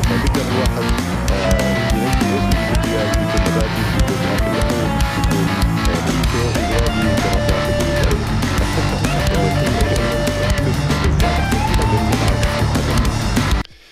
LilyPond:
<<
  \new Staff \with { instrumentName = "Lead electric guitar" } { \time 4/4 \key d \minor \tempo 4 = 193 r1 | r8 <e' e''>4. <g' g''>8 <g' g''>8 <f' f''>4 | <e' e''>8 <e' e''>2. r8 | r8 <c' c''>4. <e' e''>8 <d' d''>4 <cis' cis''>8~ |
<cis' cis''>2. r4 | r4 f''8 d''8 f''8 d''8 f''8 d''8 | d''2 r2 | r4 f''8 d''8 f''8 d''8 f''8 d''8 |
d''2 r2 | f''8 g''8 a''4. f''8 g''8 d''8~ | d''8 r2. r8 | }
  \new Staff \with { instrumentName = "Distorted electric guitar" } { \clef bass \time 4/4 \key d \minor <bes, f bes>8 <bes, f>8 <bes, f>8 <bes, f bes>8 <bes, f>8 <bes, f bes>8 <bes, f>8 <bes, f>8 | <c g c'>8 <c g>8 <c g>8 <c g c'>8 <c g>8 <c g c'>8 <c g>8 <c g>8 | <a, e a>8 <a, e>8 <a, e>8 <a, e a>8 <a, e>8 <a, e a>8 <a, e>8 <f, c f>8 | <f, c f>8 <f, c>8 <f, c>8 <f, c f>8 <f, c>8 <f, c f>8 <f, c>8 <f, c>8 |
<a, e a>8 <a, e>8 <a, e>8 <a, e a>8 <a, e>8 <a, e a>8 <a, e>8 <a, e>8 | <d, a, d>8 <d, a,>8 <d, a,>8 <d, a, d>8 <d, a,>8 <d, a,>8 <d, a, d>8 <d, a,>8 | <d, a, d>8 <d, a,>8 <d, a,>8 <d, a, d>8 <d, a,>8 <d, a,>8 <d, a, d>8 <g, d g>8 | <g, d g>8 <g, d>8 <g, d>8 <g, d g>8 <g, d>8 <g, d>8 <g, d g>8 <g, d>8 |
<g, d g>8 <g, d>8 <g, d>8 <g, d g>8 <g, d>8 <g, d>8 <g, d g>8 <g, d>8 | <d, a, d>8 <d, a,>8 <d, a,>8 <d, a, d>8 <d, a,>8 <d, a,>8 <d, a, d>8 <d, a,>8 | <d, a, d>8 <d, a,>8 <d, a,>8 <d, a, d>8 <d, a,>8 <d, a,>8 <d, a, d>8 <g, d g>8 | }
  \new Staff \with { instrumentName = "Overdriven electric guitar" } { \clef bass \time 4/4 \key d \minor <bes, f bes>8 <bes, f>8 <bes, f>8 <bes, f bes>8 <bes, f>8 <bes, f bes>8 <bes, f>8 <bes, f>8 | <c g c'>8 <c g>8 <c g>8 <c g c'>8 <c g>8 <c g c'>8 <c g>8 <c g>8 | <a, e a>8 <a, e>8 <a, e>8 <a, e a>8 <a, e>8 <a, e a>8 <a, e>8 <f, c f>8 | <f, c f>8 <f, c>8 <f, c>8 <f, c f>8 <f, c>8 <f, c f>8 <f, c>8 <f, c>8 |
<a, e a>8 <a, e>8 <a, e>8 <a, e a>8 <a, e>8 <a, e a>8 <a, e>8 <a, e>8 | <d, a, d>8 <d, a,>8 <d, a,>8 <d, a, d>8 <d, a,>8 <d, a,>8 <d, a, d>8 <d, a,>8 | <d, a, d>8 <d, a,>8 <d, a,>8 <d, a, d>8 <d, a,>8 <d, a,>8 <d, a, d>8 <g, d g>8 | <g, d g>8 <g, d>8 <g, d>8 <g, d g>8 <g, d>8 <g, d>8 <g, d g>8 <g, d>8 |
<g, d g>8 <g, d>8 <g, d>8 <g, d g>8 <g, d>8 <g, d>8 <g, d g>8 <g, d>8 | <d, a, d>8 <d, a,>8 <d, a,>8 <d, a, d>8 <d, a,>8 <d, a,>8 <d, a, d>8 <d, a,>8 | <d, a, d>8 <d, a,>8 <d, a,>8 <d, a, d>8 <d, a,>8 <d, a,>8 <d, a, d>8 <g, d g>8 | }
  \new Staff \with { instrumentName = "Picked electric bass" } { \clef bass \time 4/4 \key d \minor bes,,8 bes,,8 bes,,8 g,8 bes,4 f,8 b,,8 | c,8 c,8 c,8 bes,8 c4 g,8 g,,8 | a,,8 a,,8 a,,8 g,8 a,4 e,8 a,,8 | a,,8 a,,8 a,,8 g,8 a,4 e,8 a,,8 |
a,,8 a,,8 a,,8 g,8 a,4 e,8 a,,8 | d,,4 d,,8 g,,8 d,,8 d,,8 a,,8 d,,8 | d,,8 d,,8 d,,4 d,,8 g,,8 fis,,8 g,,8 | g,,4 g,,8 c,8 g,,8 g,,8 d,,8 g,,8 |
g,,8 g,,8 g,,4 g,,8 c,8 d,8 g,,8 | d,,4 d,,8 g,,8 d,,8 d,,8 a,,8 d,,8 | d,,8 d,,8 d,,4 d,,8 g,,8 fis,,8 g,,8 | }
  \new DrumStaff \with { instrumentName = "Drums" } \drummode { \time 4/4 <hho bd>8. bd16 <hho sn>4 <hho bd>8. bd16 <hho sn>4 | <cymc bd>8. bd16 <hho sn>4 <hho bd>8. bd16 <hho sn>4 | <hho bd>8. bd16 <hho sn>4 <hho bd>8. bd16 <hho sn>8 bd8 | hho8. bd16 <hho sn>4 <hho bd>8. bd16 <hho sn>4 |
<hho bd>8. bd16 <hho sn>4 <hho bd>8. bd16 sn8 sn8 | <cymc bd>8 cymc8 <cymc sn>8 cymc16 bd16 <cymc bd>8 cymc8 <cymc sn>8 <cymc bd>8 | <cymc bd>8 cymc8 <cymc sn>8 cymc16 bd16 <cymc bd>8 cymc8 <cymc sn>8 <cymc bd>8 | cymc8 cymc8 <cymc sn>8 cymc16 bd16 <cymc bd>8 cymc8 <cymc sn>8 <cymc bd>8 |
<cymc bd>8 cymc8 <cymc sn>8 cymc16 bd16 <cymc bd>8 cymc8 sn8 tomfh8 | <cymc bd>8 cymc8 <cymc sn>8 cymc16 bd16 <cymc bd>8 cymc8 <cymc sn>8 <cymc bd>8 | <cymc bd>8 cymc8 <cymc sn>8 cymc16 bd16 <cymc bd>8 cymc8 <cymc sn>8 <cymc bd>8 | }
>>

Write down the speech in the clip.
فبيقدر الواحد آه، ينقي إيش اللي بده إياه بده يكون نباتي بده يكون اكل لحوم بده يكون آه، كيتو وبيلاقي الدراسات اللي يعني to support اللي ب- نعم. هدفه بتدعم الهدف تبعه. نعم نعم